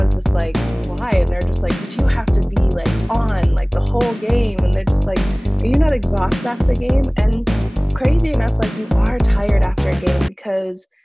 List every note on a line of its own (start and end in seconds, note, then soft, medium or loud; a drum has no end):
0.00 0.17 G1 loud
0.11 closed hi-hat soft
0.26 0.46 G1 medium
0.26 kick medium
0.26 closed hi-hat medium
0.40 closed hi-hat soft
0.55 0.85 A#1 loud
0.55 snare loud
0.55 closed hi-hat medium
0.69 closed hi-hat medium
0.84 1.04 G1 medium
0.84 closed hi-hat medium
0.98 closed hi-hat soft
1.12 1.33 F1 loud
1.12 kick loud
1.12 closed hi-hat medium
1.27 closed hi-hat soft
1.41 1.72 F1 medium
1.41 closed hi-hat medium
1.56 closed hi-hat soft
1.70 snare loud
1.70 closed hi-hat medium
1.85 closed hi-hat soft
1.99 2.19 F1 medium
1.99 kick medium
1.99 closed hi-hat medium
2.14 closed hi-hat medium
2.28 2.48 F1 medium
2.28 kick medium
2.28 closed hi-hat medium
2.42 closed hi-hat soft
2.57 2.77 F1 loud
2.57 kick medium
2.57 closed hi-hat medium
2.71 closed hi-hat soft
2.85 3.06 A1 medium
2.85 snare loud
2.85 closed hi-hat medium
3.00 closed hi-hat medium
3.14 3.55 G1 medium
3.14 closed hi-hat medium
3.29 closed hi-hat soft
3.43 kick loud
3.43 closed hi-hat medium
3.58 closed hi-hat soft
3.72 4.02 G1 loud
3.72 closed hi-hat medium
3.87 closed hi-hat soft
4.01 snare loud
4.01 closed hi-hat medium
4.15 closed hi-hat soft
4.30 4.50 G1 loud
4.30 kick medium
4.30 closed hi-hat medium
4.45 closed hi-hat medium
4.58 4.79 G1 loud
4.58 kick medium
4.58 closed hi-hat medium
4.73 closed hi-hat soft
4.87 5.08 G1 loud
4.87 kick medium
4.87 closed hi-hat medium
5.02 closed hi-hat soft
5.16 5.37 G1 medium
5.16 snare loud
5.16 closed hi-hat medium
5.31 closed hi-hat medium
5.45 5.75 G1 loud
5.45 closed hi-hat medium
5.59 closed hi-hat soft
5.74 5.94 F1 loud
5.74 kick loud
5.74 closed hi-hat medium
5.89 closed hi-hat soft
6.03 6.33 F1 loud
6.03 closed hi-hat medium
6.17 closed hi-hat soft
6.32 snare loud
6.32 closed hi-hat medium
6.46 closed hi-hat soft
6.60 6.81 F1 loud
6.60 kick medium
6.60 closed hi-hat medium
6.75 closed hi-hat medium
6.89 7.10 F1 loud
6.89 kick medium
6.89 closed hi-hat medium
7.04 closed hi-hat soft
7.18 7.38 F1 medium
7.18 kick medium
7.18 closed hi-hat medium
7.33 closed hi-hat soft
7.47 7.67 A1 loud
7.47 snare loud
7.47 closed hi-hat medium
7.61 closed hi-hat medium
7.76 7.96 G1 medium
7.76 closed hi-hat medium
7.90 closed hi-hat soft
8.05 8.25 A1 loud
8.05 kick loud
8.05 closed hi-hat medium
8.19 closed hi-hat soft
8.34 8.64 A1 loud
8.34 closed hi-hat medium
8.48 closed hi-hat soft
8.62 snare loud
8.62 closed hi-hat medium
8.77 closed hi-hat soft
8.91 9.11 A1 loud
8.91 kick medium
8.91 closed hi-hat medium
9.06 closed hi-hat medium
9.20 9.40 A1 loud
9.20 kick medium
9.20 closed hi-hat medium
9.35 closed hi-hat soft
9.49 9.69 A1 loud
9.49 kick medium
9.49 closed hi-hat medium
9.63 closed hi-hat soft
9.78 9.98 C#2 medium
9.78 snare medium
9.78 closed hi-hat medium
9.92 snare medium
9.92 closed hi-hat medium
10.07 10.27 C#2 medium
10.07 snare medium
10.07 closed hi-hat medium
10.21 snare medium
10.21 closed hi-hat soft